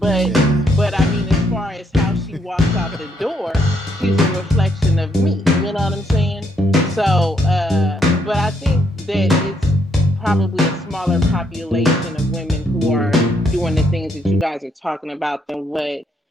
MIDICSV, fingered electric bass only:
0, 0, Header, 1, 3, 480
1, 0, Start_track
1, 0, Tempo, 639659
1, 741, Time_signature, 4, 2, 24, 8
1, 10813, End_track
2, 0, Start_track
2, 0, Title_t, "Fingered electric bass"
2, 0, Program_c, 0, 33
2, 21, Note_on_c, 0, 35, 108
2, 197, Note_off_c, 0, 35, 0
2, 261, Note_on_c, 0, 38, 97
2, 437, Note_off_c, 0, 38, 0
2, 502, Note_on_c, 0, 31, 92
2, 590, Note_off_c, 0, 31, 0
2, 741, Note_on_c, 0, 34, 108
2, 904, Note_off_c, 0, 34, 0
2, 980, Note_on_c, 0, 34, 96
2, 1143, Note_off_c, 0, 34, 0
2, 1462, Note_on_c, 0, 34, 101
2, 1624, Note_off_c, 0, 34, 0
2, 1941, Note_on_c, 0, 34, 95
2, 2104, Note_off_c, 0, 34, 0
2, 2662, Note_on_c, 0, 31, 104
2, 2749, Note_off_c, 0, 31, 0
2, 3021, Note_on_c, 0, 43, 92
2, 3109, Note_off_c, 0, 43, 0
2, 3382, Note_on_c, 0, 31, 84
2, 3469, Note_off_c, 0, 31, 0
2, 3620, Note_on_c, 0, 31, 94
2, 3708, Note_off_c, 0, 31, 0
2, 3862, Note_on_c, 0, 43, 99
2, 3949, Note_off_c, 0, 43, 0
2, 4097, Note_on_c, 0, 41, 94
2, 4186, Note_off_c, 0, 41, 0
2, 4341, Note_on_c, 0, 29, 94
2, 4429, Note_off_c, 0, 29, 0
2, 4578, Note_on_c, 0, 31, 104
2, 4667, Note_off_c, 0, 31, 0
2, 4940, Note_on_c, 0, 43, 105
2, 5028, Note_off_c, 0, 43, 0
2, 5301, Note_on_c, 0, 31, 95
2, 5389, Note_off_c, 0, 31, 0
2, 5539, Note_on_c, 0, 31, 97
2, 5627, Note_off_c, 0, 31, 0
2, 5780, Note_on_c, 0, 43, 92
2, 5868, Note_off_c, 0, 43, 0
2, 6021, Note_on_c, 0, 41, 99
2, 6109, Note_off_c, 0, 41, 0
2, 6260, Note_on_c, 0, 29, 90
2, 6348, Note_off_c, 0, 29, 0
2, 6500, Note_on_c, 0, 31, 114
2, 6588, Note_off_c, 0, 31, 0
2, 6860, Note_on_c, 0, 43, 90
2, 6948, Note_off_c, 0, 43, 0
2, 7225, Note_on_c, 0, 31, 95
2, 7312, Note_off_c, 0, 31, 0
2, 7462, Note_on_c, 0, 31, 94
2, 7550, Note_off_c, 0, 31, 0
2, 7705, Note_on_c, 0, 43, 92
2, 7792, Note_off_c, 0, 43, 0
2, 8305, Note_on_c, 0, 41, 89
2, 8391, Note_off_c, 0, 41, 0
2, 8422, Note_on_c, 0, 34, 110
2, 8509, Note_off_c, 0, 34, 0
2, 8787, Note_on_c, 0, 46, 87
2, 8873, Note_off_c, 0, 46, 0
2, 9140, Note_on_c, 0, 36, 92
2, 9228, Note_off_c, 0, 36, 0
2, 9498, Note_on_c, 0, 36, 80
2, 9587, Note_off_c, 0, 36, 0
2, 9620, Note_on_c, 0, 46, 86
2, 9737, Note_off_c, 0, 46, 0
2, 9737, Note_on_c, 0, 44, 89
2, 9826, Note_off_c, 0, 44, 0
2, 9858, Note_on_c, 0, 46, 96
2, 9947, Note_off_c, 0, 46, 0
2, 9976, Note_on_c, 0, 34, 89
2, 10066, Note_off_c, 0, 34, 0
2, 10216, Note_on_c, 0, 29, 74
2, 10305, Note_off_c, 0, 29, 0
2, 10335, Note_on_c, 0, 31, 106
2, 10425, Note_off_c, 0, 31, 0
2, 10694, Note_on_c, 0, 43, 108
2, 10784, Note_off_c, 0, 43, 0
2, 10813, End_track
3, 0, Start_track
3, 0, Title_t, "Muted fingered electric bass strokes"
3, 2904, Note_on_c, 9, 29, 46
3, 2979, Note_off_c, 9, 29, 0
3, 3263, Note_on_c, 9, 29, 50
3, 3338, Note_off_c, 9, 29, 0
3, 4820, Note_on_c, 9, 29, 46
3, 4895, Note_off_c, 9, 29, 0
3, 5181, Note_on_c, 9, 29, 49
3, 5256, Note_off_c, 9, 29, 0
3, 6744, Note_on_c, 9, 29, 47
3, 6819, Note_off_c, 9, 29, 0
3, 7105, Note_on_c, 9, 29, 50
3, 7180, Note_off_c, 9, 29, 0
3, 8181, Note_on_c, 9, 29, 47
3, 8256, Note_off_c, 9, 29, 0
3, 8668, Note_on_c, 9, 29, 50
3, 8743, Note_off_c, 9, 29, 0
3, 9025, Note_on_c, 9, 29, 47
3, 9100, Note_off_c, 9, 29, 0
3, 10576, Note_on_c, 9, 29, 45
3, 10651, Note_off_c, 9, 29, 0
3, 10813, End_track
0, 0, End_of_file